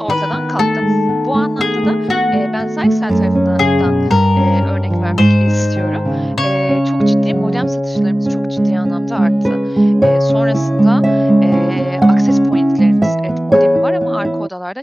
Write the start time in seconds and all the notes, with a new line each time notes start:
0.08 D#3 B4
0.33 B3
0.59 A3 A4
0.83 G#3
1.09 B3
1.34 A3
1.59 B3 G#4
1.83 A3
2.08 B3 F#4
2.33 A3
2.59 B3
2.84 A3
3.09 F#2
3.35 C#4
3.59 C#3 G#4
3.85 B2
4.11 G2 A#4
4.37 C#4
4.62 G3
4.90 F3
5.18 G#2 C5
5.47 D#4
5.76 D#3
6.05 C#3
6.37 C#3 C#5
6.69 C#4
7.00 G#3
7.33 F#3
7.62 C#4
7.95 G#3
8.26 C#4
8.57 G#3
8.85 C#4
9.17 G#3
9.45 C#4 B4
9.76 G#3
10.02 C#3 C#5
10.29 C#4
10.54 C#4 E4
10.79 G#3
11.04 C#4 E5
11.29 G#3
11.52 C#4 E4
11.78 C#4
12.01 G#3 F#5
12.28 C#4
12.52 C#4 E4
12.78 G#3
13.02 E3 E5
13.29 B3
13.52 B3 G#4 C#5
13.76 E4
14.01 B3
14.25 E4